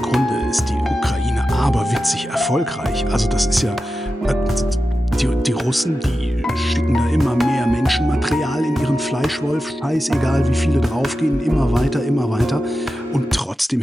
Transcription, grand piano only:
Already playing: A#5
0.14 G#5
0.86 G5
1.95 G5
2.35 E5
2.40 F5
2.86 F5
6.44 B5
6.49 C6
6.95 A#5
7.41 G#5
7.87 F#5
8.32 A#5

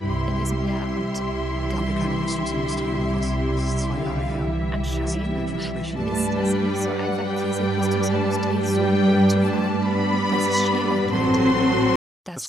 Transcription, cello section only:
0.07 C3
1.55 E3
2.52 D3
2.99 C3
3.96 D3 F3
4.44 E3
5.46 F3
5.93 A3
6.38 G3
6.82 F#3
7.27 G3
8.13 A3
8.56 G3
9.43 A3
9.86 B3
11.11 C4

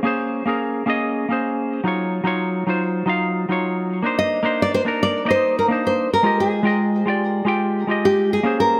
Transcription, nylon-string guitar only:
4.19 D#5
4.62 D5
4.74 C5
5.03 D5
5.30 C5
5.59 A#4
5.87 C5
6.13 A#4
6.40 G#4
7.09 G4
8.05 G4
8.33 G#4
8.60 A#4

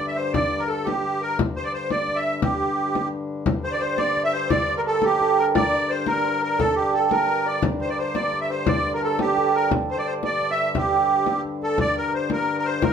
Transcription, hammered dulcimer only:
3.64 C5
3.74 D5
3.82 C5
3.99 D5
4.25 E5
4.34 C5
4.52 D5
4.78 A#4
4.86 A4
5.05 G4
5.21 A4
5.38 A#4
5.55 D5
5.73 D5
6.08 A#4
6.25 C5
6.42 A#4
6.59 A4
6.78 G4
6.93 A4
7.11 A#4
7.46 D5
7.80 C5
7.89 D5
7.99 C5
8.15 D5
8.50 C5
8.68 D5
8.94 A#4
9.02 A4
9.19 G4
9.37 A4
9.90 C5
9.98 D5
10.25 D5
10.50 E5
10.76 G4

